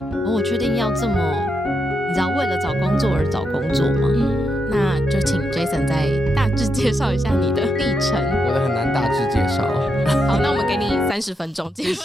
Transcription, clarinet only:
0.37 C#5
0.62 C#5
0.80 D#5
0.99 F5
1.15 F#5
1.32 G#5
1.48 F5
1.66 F#5
2.67 C#5
2.86 D#5
3.02 C#5
3.19 A#4
3.45 B4
3.62 C#5
3.79 B4
3.97 A#4
4.15 G#4
4.29 A#4
4.47 B4
4.73 G#4
4.89 A#4
5.07 C#5
5.24 B4
5.41 C#5
5.58 F5
5.76 C#5
7.56 C#5
7.80 C#5
7.97 D#5
8.16 F5
8.31 F#5
8.49 D#5
8.68 F5
8.83 F#5
9.02 A#5
9.18 G#5
9.36 F#5
9.51 F5
9.69 D#5
9.88 C#5
10.05 D#5
10.22 F5
10.38 F#5
10.56 A#5
10.73 G#5
10.90 F#5

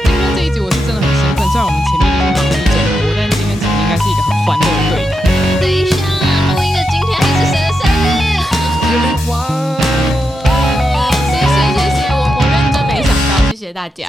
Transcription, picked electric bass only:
0.07 C#2
0.39 C#2
0.72 C#2
1.04 C#2
1.36 C#2
1.68 C#2
2.02 C#2
2.34 C#2
2.66 G#1
2.99 G#1
3.29 G#1
3.63 G#1
3.96 G#1
4.28 G#2
4.62 G#1
5.26 F#1
5.59 F#1
5.90 F#1
6.24 F#1
6.57 F#1
6.88 F#1
7.21 F#1
7.53 F#1
7.86 D#2
8.17 D#2
8.51 D#2
8.84 D#2
9.16 D#2
9.49 D#3
9.81 B1
10.46 C#2
10.78 C#2
11.10 C#2
11.43 C#2
11.76 C#2
12.09 C#2
12.41 C#2
12.72 C#2
13.06 C#2
13.38 C#2

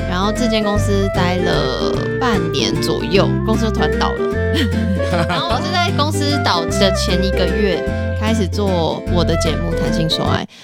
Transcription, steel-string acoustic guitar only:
0.22 C4 E4 A4
0.35 F3 A3 C4 E4 A4
0.61 C4 E4 A4
0.76 D3 F3 A#3 D4 G4
1.14 D3 F3 A#3 D4 G4
1.38 A#3 D4 G4
1.53 D3 F3 A#3 D4 G4
1.79 A#3 D4 G4
1.94 D3 F3 A#3 D4 A4
2.33 D3 F3 A#3 D4 A4
2.58 A#3 D4 A4
2.75 D3 F3 A#3 D4 A4
2.99 A#3 D4 A4
3.15 C3 G3 A#3 E4 G4
3.53 C3 G3 A#3 E4 G4
3.76 A#3 E4 G4
3.92 C3 G3 A#3 E4 G4
4.17 A#3 E4 G4
4.31 F3 A3 C4 E4 A4
4.71 F3 A3 C4 E4 A4
4.96 C4 E4 A4
5.10 F3 A3 C4 E4 A4
5.35 C4 E4 A4
5.49 D3 F3 B3 D4 G4
5.88 D3 F3 B3 D4 G4
6.13 B3 D4 G4
6.29 D3 F3 B3 D4 G4
6.54 B3 D4 G4
6.70 C3 G3 C4 E4 G4
7.08 C3 G3 C4 E4 G4
7.32 C4 E4 G4
7.47 C3 G3 C4 E4 G4
7.72 C4 E4 G4
7.87 F3 A3 C4 E4 A4
8.26 F3 A3 C4 E4 A4
8.52 C4 E4 A4
8.66 F3 A3 C4 E4 A4
8.90 C4 E4 A4
9.07 F3 A3 C4 E4 A4
9.45 F3 A3 C4 E4 A4
9.71 C4 E4 A4
9.86 F3 A3 C4 E4 A4
10.10 C4 E4 A4
10.26 D3 F3 A#3 D4 G4

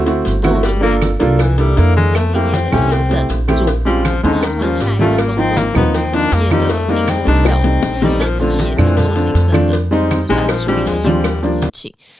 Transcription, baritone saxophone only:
0.64 G3
0.83 A#3
1.40 E3
1.59 G3
1.78 A#3
1.96 G#3
2.16 A3
2.34 A#3
2.54 C4
2.72 C#4
2.92 C4
3.86 G3
4.05 F3
4.24 D3
4.43 D#3
4.63 F3
4.82 G3
5.00 A3
5.19 A#3
5.39 C4
5.57 A#3
5.76 B3
5.95 C4
6.14 D4
6.33 A#3
6.52 G3
6.71 A3
6.90 A#3
7.10 C4
7.28 D4
7.47 C4
8.03 G3
8.22 F3
8.41 D3
8.59 C3
8.78 E3
8.97 D3
10.29 G#3
10.49 F3
10.68 G3
10.87 G#3
11.05 G3

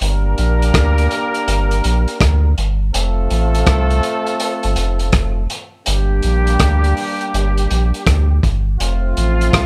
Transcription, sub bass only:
0.01 G1
0.39 A#1
0.75 D2
1.48 G1
1.85 A#1
2.21 D2
2.58 G1
2.95 F1
3.31 A1
3.67 C2
4.65 G1
4.77 F1
5.13 F1
5.88 G1
6.24 A#1
6.60 D2
7.34 G1
7.71 A#1
8.07 D2
8.44 G1
8.81 F1
9.17 A1
9.54 C2

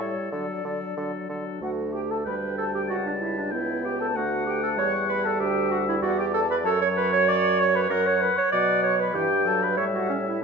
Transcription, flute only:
0.00 C#5
0.33 D5
1.63 F#5
1.94 G5
2.10 A5
2.27 B5
2.58 A5
2.75 G5
2.90 F#5
3.07 D5
3.23 E5
3.40 D5
3.54 E5
3.85 G5
4.00 A5
4.15 F#5
4.48 G5
4.63 A5
4.78 C#6
5.10 B5
5.24 A5
5.40 G5
5.71 F#5
5.88 E5
6.02 F#5
6.19 G5
6.33 A5
6.49 B5
6.63 A5
6.80 C#6
6.95 B5
7.10 C#6
7.27 D6
7.58 C#6
7.74 B5
7.89 A#5
8.05 C#6
8.21 B5
8.36 C#6
8.51 D6
8.83 C#6
9.00 B5
9.15 G5
9.47 A5
9.62 B5
9.78 C#6
9.95 F#5
10.11 C#5
10.27 E5

